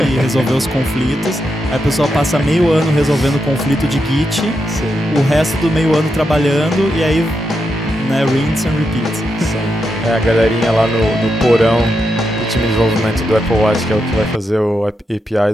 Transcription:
Already playing: distorted electric guitar A3
0.06 picked electric bass A1, distorted electric guitar A2 E3, kick, open hi-hat
0.10 distorted electric guitar A3
0.19 snare
0.45 picked electric bass G1, distorted electric guitar A2 E3, snare, open hi-hat
0.50 distorted electric guitar A3
0.64 picked electric bass A1, distorted electric guitar A3, kick
0.69 distorted electric guitar E3
0.83 picked electric bass A1, distorted electric guitar A2 E3, kick, open hi-hat
0.88 distorted electric guitar A3
1.05 picked electric bass A1, kick
1.23 picked electric bass A1, distorted electric guitar A2 E3, snare, open hi-hat
1.27 distorted electric guitar A3
1.44 picked electric bass A1, distorted electric guitar A3, kick
1.48 distorted electric guitar E3
1.63 picked electric bass A1, distorted electric guitar A2 E3, kick, open hi-hat
1.68 distorted electric guitar A3
1.75 snare
1.84 picked electric bass A1
2.03 picked electric bass A1, distorted electric guitar A2 E3, snare, open hi-hat
2.08 distorted electric guitar A3
2.22 distorted electric guitar A3, kick
2.26 distorted electric guitar E3
2.41 picked electric bass A1, distorted electric guitar A2 E3, kick, open hi-hat
2.46 distorted electric guitar A3
2.62 picked electric bass A1, kick
2.79 picked electric bass A1, distorted electric guitar A2 E3, snare, open hi-hat
2.83 distorted electric guitar A3
2.99 picked electric bass A1, distorted electric guitar A3, kick
3.03 distorted electric guitar E3
3.18 picked electric bass A1, distorted electric guitar A2 E3, kick, open hi-hat
3.23 distorted electric guitar A3
3.59 picked electric bass G1, distorted electric guitar A2 E3, snare, open hi-hat
3.63 distorted electric guitar A3
3.77 picked electric bass A1, distorted electric guitar A3, kick
3.81 distorted electric guitar E3
3.96 picked electric bass A1, distorted electric guitar A2 E3, kick, open hi-hat
4.01 distorted electric guitar A3
4.17 picked electric bass A1, kick
4.36 picked electric bass A1, distorted electric guitar A2 E3, snare, open hi-hat
4.41 distorted electric guitar A3
4.56 picked electric bass A1, distorted electric guitar A3, kick
4.61 distorted electric guitar E3
4.75 picked electric bass A1, distorted electric guitar A2 E3, kick, open hi-hat
4.80 distorted electric guitar A3
4.87 snare
4.95 picked electric bass A1
5.14 picked electric bass A1, distorted electric guitar A2 E3, snare, open hi-hat
5.18 distorted electric guitar A3
5.33 distorted electric guitar A3, kick
5.38 distorted electric guitar E3
5.52 picked electric bass A1, distorted electric guitar A2 E3, kick, open hi-hat
5.56 distorted electric guitar A3
5.73 picked electric bass A1, kick
5.91 picked electric bass A1, distorted electric guitar A2 E3, snare, open hi-hat
5.96 distorted electric guitar A3
6.11 picked electric bass A1, distorted electric guitar A3, kick
6.15 distorted electric guitar E3
6.31 picked electric bass A1, distorted electric guitar A2 E3, kick, open hi-hat
6.35 distorted electric guitar A3
6.70 picked electric bass G1, distorted electric guitar A2 E3, snare, open hi-hat
6.74 distorted electric guitar A3
6.89 picked electric bass A1, distorted electric guitar A3, kick
6.94 distorted electric guitar E3
7.09 picked electric bass A1, distorted electric guitar A2 E3, kick, open hi-hat
7.14 distorted electric guitar A3
7.30 picked electric bass A1, kick
7.49 picked electric bass A1, distorted electric guitar A2 E3, snare, open hi-hat
7.53 distorted electric guitar A3
7.68 picked electric bass A1, distorted electric guitar A3, kick
7.73 distorted electric guitar E3
7.87 picked electric bass A1, distorted electric guitar A2 E3, kick, open hi-hat
7.92 distorted electric guitar A3
8.08 picked electric bass A1
8.26 picked electric bass A1, distorted electric guitar A2 E3, snare, open hi-hat
8.30 distorted electric guitar A3
8.45 distorted electric guitar A3, kick
8.50 distorted electric guitar E3
8.64 picked electric bass A1, distorted electric guitar A2 E3, kick, open hi-hat
8.69 distorted electric guitar A3
8.86 picked electric bass A1, kick
9.04 picked electric bass A1, distorted electric guitar A2 E3, snare, open hi-hat
9.09 distorted electric guitar A3
9.23 picked electric bass A1, distorted electric guitar A3, kick
9.28 distorted electric guitar E3
9.43 picked electric bass A1, distorted electric guitar A2 E3, kick, open hi-hat
9.47 distorted electric guitar A3
9.82 picked electric bass G1, distorted electric guitar A2 E3, snare, open hi-hat
9.87 distorted electric guitar A3
10.02 picked electric bass A1, distorted electric guitar A3, snare
10.07 distorted electric guitar E3
10.22 picked electric bass A1, distorted electric guitar A2 E3 A3, kick, crash
10.42 kick, crash
10.61 picked electric bass A1, distorted electric guitar A2 E3 A3, lead electric guitar E5, snare, crash
10.73 snare
10.82 distorted electric guitar A2 E3 A3, lead electric guitar C#5, crash
11.00 picked electric bass A1, distorted electric guitar A2 E3 A3, lead electric guitar E5, kick, crash
11.21 picked electric bass A1, lead electric guitar C#5, crash
11.38 picked electric bass A1, distorted electric guitar A2 E3 A3, lead electric guitar E5, snare, crash
11.59 picked electric bass D2, distorted electric guitar A2 E3 A3, lead electric guitar C#5, crash
11.78 picked electric bass A1, distorted electric guitar A2 E3 A3, lead electric guitar C#5, kick, crash
11.99 kick, crash
12.17 picked electric bass A1, distorted electric guitar A2 E3 A3, snare, crash
12.29 snare
12.37 distorted electric guitar A2 E3 A3, crash
12.55 picked electric bass A1, distorted electric guitar A2 E3 A3, kick, crash
12.76 picked electric bass A1, kick, crash
12.94 picked electric bass F#1, distorted electric guitar A2 E3 A3, snare, crash
13.14 picked electric bass F1, distorted electric guitar F2 C3 F3, kick, crash
13.33 picked electric bass F1, distorted electric guitar F2 C3 F3, crash
13.54 kick, crash
13.73 picked electric bass F1, distorted electric guitar F2 C3 F3, snare, crash
13.84 snare
13.92 distorted electric guitar F2 C3 F3, crash
14.12 picked electric bass F1, distorted electric guitar F2 C3 F3, kick, crash
14.32 picked electric bass F1

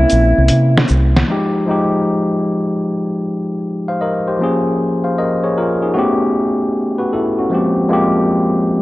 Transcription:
Already playing: tine electric piano A#3 C4 C#4 E4, clean electric guitar E4
0.10 fingered electric bass A#1, closed hi-hat, shaker
0.38 fingered electric bass C2
0.48 fingered electric bass C3, closed hi-hat
0.77 snare
0.88 fingered electric bass C2, shaker
1.16 snare
1.27 tine electric piano F3 G#3 D#4
1.31 tine electric piano G4
1.66 tine electric piano F3 G#3 D#4
1.71 tine electric piano G4
3.88 tine electric piano C5 F5
4.01 tine electric piano A#4 D#5
4.28 tine electric piano G4 C5
4.39 tine electric piano F3 A#3 C#4
4.43 tine electric piano G#4
5.04 tine electric piano C5 F5
5.18 tine electric piano A#4 D#5
5.44 tine electric piano G#4 C#5
5.58 tine electric piano F4 A#4
5.82 tine electric piano D#4 G#4
5.94 tine electric piano A3 B3 C#4 F#4
5.99 tine electric piano G4
6.98 tine electric piano F#4 B4
7.13 tine electric piano E4 A4
7.39 tine electric piano C#4 F#4
7.50 tine electric piano F3 G#3 A#3 C4
7.54 tine electric piano G4
7.89 tine electric piano F3 G#3 A#3 C4
7.93 tine electric piano G4

